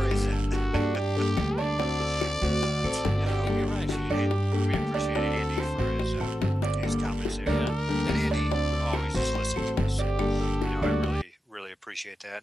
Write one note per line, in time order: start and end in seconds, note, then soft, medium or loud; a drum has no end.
0.00 0.68 G1 loud
0.00 0.10 A3 medium
0.00 0.10 C4 medium
0.00 0.11 G4 medium
0.00 0.30 G4 medium
0.11 0.73 D3 medium
0.11 0.73 G3 medium
0.11 0.73 A#3 medium
0.11 0.73 D4 medium
0.11 0.73 A4 medium
0.11 high bongo medium
0.11 long guiro medium
0.11 claves medium
0.32 0.73 A4 medium
0.53 0.97 F#4 medium
0.53 high bongo medium
0.53 short guiro medium
0.73 1.33 G2 loud
0.73 0.94 G3 medium
0.73 0.94 A#3 medium
0.73 0.94 D4 medium
0.73 1.15 D4 medium
0.73 0.94 A4 medium
0.73 short guiro medium
0.73 claves medium
0.95 1.61 G4 loud
0.95 muted nylon-string guitar stroke medium
0.95 high bongo medium
0.95 long guiro medium
1.16 1.37 G3 medium
1.16 1.37 A#3 medium
1.16 1.37 D4 medium
1.16 1.57 G4 medium
1.16 1.37 A4 medium
1.37 2.36 D2 medium
1.37 1.79 G3 medium
1.37 1.79 A#3 medium
1.37 1.79 D4 medium
1.37 1.79 A4 medium
1.37 high bongo medium
1.37 low bongo medium
1.37 short guiro medium
1.37 claves medium
1.58 1.78 D4 medium
1.58 3.26 D5 loud
1.58 short guiro medium
1.79 2.41 D3 medium
1.79 2.43 A3 medium
1.79 2.42 C4 medium
1.79 1.99 D4 medium
1.79 2.41 F#4 medium
1.79 high bongo medium
1.79 long guiro medium
2.00 2.41 A4 medium
2.00 high bongo soft
2.21 high bongo medium
2.21 short guiro medium
2.21 claves medium
2.42 2.81 D2 loud
2.42 2.63 A3 medium
2.42 2.63 C4 medium
2.42 2.83 F#4 medium
2.42 2.62 F#4 medium
2.42 short guiro medium
2.63 muted nylon-string guitar stroke medium
2.63 high bongo medium
2.63 long guiro medium
2.84 3.04 A1 medium
2.84 3.05 A3 medium
2.84 3.05 C4 medium
2.84 3.04 F#4 medium
2.84 3.25 A4 medium
2.84 high bongo soft
2.84 claves medium
3.05 4.04 G1 medium
3.05 3.46 D3 medium
3.05 3.47 A3 medium
3.05 3.47 C4 medium
3.05 3.47 F#4 medium
3.05 high bongo medium
3.05 low bongo medium
3.05 short guiro medium
3.26 3.66 G4 loud
3.26 3.67 D5 medium
3.26 high bongo soft
3.26 short guiro medium
3.47 4.10 D3 medium
3.47 4.10 G3 medium
3.47 4.10 A#3 medium
3.47 4.10 D4 medium
3.47 4.10 A4 medium
3.47 high bongo medium
3.47 long guiro medium
3.47 claves medium
3.68 4.09 A4 medium
3.89 4.14 F#4 medium
3.89 high bongo medium
3.89 short guiro medium
4.10 4.69 G2 medium
4.10 4.31 G3 medium
4.10 4.31 A#3 medium
4.10 4.51 D4 medium
4.10 4.31 D4 medium
4.10 4.53 G4 loud
4.10 4.31 A4 medium
4.10 short guiro medium
4.10 claves medium
4.31 muted nylon-string guitar stroke medium
4.31 high bongo medium
4.31 long guiro medium
4.52 4.72 G3 medium
4.52 4.73 A#3 medium
4.52 4.73 D4 medium
4.52 4.93 G4 medium
4.52 5.19 G4 medium
4.52 4.73 A4 medium
4.73 5.72 D2 medium
4.73 5.15 G3 medium
4.73 5.15 A#3 medium
4.73 5.15 D4 medium
4.73 5.15 A4 medium
4.73 high bongo medium
4.73 low bongo medium
4.73 short guiro medium
4.73 claves medium
4.94 5.14 D4 medium
4.94 short guiro medium
5.15 5.78 D3 medium
5.15 5.79 A3 medium
5.15 5.78 C4 medium
5.15 5.36 D4 medium
5.15 5.77 F#4 medium
5.15 5.61 A4 loud
5.15 high bongo medium
5.15 long guiro medium
5.36 5.77 A4 medium
5.36 high bongo soft
5.58 6.43 C5 medium
5.58 high bongo medium
5.58 short guiro medium
5.58 claves medium
5.78 6.17 A1 medium
5.78 5.99 A3 medium
5.78 5.99 C4 medium
5.78 6.19 F#4 medium
5.78 5.99 F#4 medium
5.78 short guiro medium
5.99 muted nylon-string guitar stroke medium
5.99 high bongo medium
5.99 long guiro medium
6.20 6.40 A1 medium
6.20 6.41 A3 medium
6.20 6.41 C4 medium
6.20 6.41 F#4 medium
6.20 6.61 A4 medium
6.20 high bongo soft
6.20 claves medium
6.41 7.40 G1 loud
6.41 6.83 D3 medium
6.41 6.83 A3 medium
6.41 6.83 C4 medium
6.41 6.83 F#4 medium
6.41 high bongo medium
6.41 low bongo medium
6.41 short guiro medium
6.62 7.03 D5 medium
6.62 high bongo medium
6.62 short guiro medium
6.83 7.46 D3 medium
6.83 7.46 G3 medium
6.83 7.46 A#3 medium
6.83 7.47 D4 medium
6.83 7.46 A4 medium
6.83 high bongo medium
6.83 long guiro medium
6.83 claves medium
7.05 7.46 A4 medium
7.25 high bongo medium
7.25 short guiro medium
7.46 8.05 D2 loud
7.46 7.67 G3 medium
7.46 7.67 A#3 medium
7.46 7.87 D4 medium
7.46 7.67 D4 medium
7.46 7.67 A4 medium
7.46 7.67 A#4 medium
7.46 short guiro medium
7.46 claves medium
7.67 8.33 A#4 loud
7.67 muted nylon-string guitar stroke medium
7.67 high bongo medium
7.67 long guiro medium
7.88 8.08 G3 medium
7.88 8.08 A#3 medium
7.88 8.09 D4 medium
7.88 8.29 G4 medium
7.88 8.09 A4 medium
8.09 9.08 D2 medium
8.09 8.50 G3 medium
8.09 8.51 A#3 medium
8.09 8.51 D4 medium
8.09 8.51 A4 medium
8.09 high bongo medium
8.09 low bongo medium
8.09 short guiro medium
8.09 claves medium
8.30 8.50 D4 medium
8.30 8.52 D5 loud
8.30 short guiro medium
8.51 9.14 D3 medium
8.51 9.15 A3 medium
8.51 9.14 C4 medium
8.51 8.72 D4 medium
8.51 9.13 F#4 medium
8.51 8.97 D5 loud
8.51 high bongo medium
8.51 long guiro medium
8.73 9.13 A4 medium
8.73 high bongo soft
8.93 9.15 A#4 medium
8.93 high bongo medium
8.93 short guiro medium
8.93 claves medium
9.14 9.54 A1 loud
9.14 9.34 A3 medium
9.14 9.34 C4 medium
9.14 9.34 F#4 medium
9.14 9.55 F#4 medium
9.14 9.74 C5 loud
9.14 short guiro medium
9.35 muted nylon-string guitar stroke medium
9.35 high bongo medium
9.35 long guiro medium
9.56 9.76 A1 medium
9.56 9.76 A3 medium
9.56 9.77 C4 medium
9.56 9.76 F#4 medium
9.56 9.97 A4 medium
9.56 high bongo soft
9.56 claves medium
9.77 10.77 G1 medium
9.77 10.18 D3 medium
9.77 10.19 A3 medium
9.77 10.19 C4 medium
9.77 10.19 F#4 medium
9.77 high bongo medium
9.77 low bongo medium
9.77 short guiro medium
9.98 10.66 G4 loud
9.98 10.39 D5 medium
9.98 high bongo soft
9.98 short guiro medium
10.19 10.81 D3 medium
10.19 10.82 G3 medium
10.19 10.82 A#3 medium
10.19 10.83 D4 medium
10.19 10.82 A4 medium
10.19 high bongo medium
10.19 long guiro medium
10.19 claves medium
10.41 10.81 A4 medium
10.61 11.05 F#4 medium
10.61 high bongo medium
10.61 short guiro medium
10.82 11.22 D2 loud
10.82 11.03 G3 medium
10.82 11.03 A#3 medium
10.82 11.22 D4 medium
10.82 11.03 D4 medium
10.82 11.03 A4 medium
10.82 short guiro medium
10.82 claves medium
11.03 11.22 G4 loud
11.03 muted nylon-string guitar stroke medium
11.03 high bongo medium
11.03 long guiro medium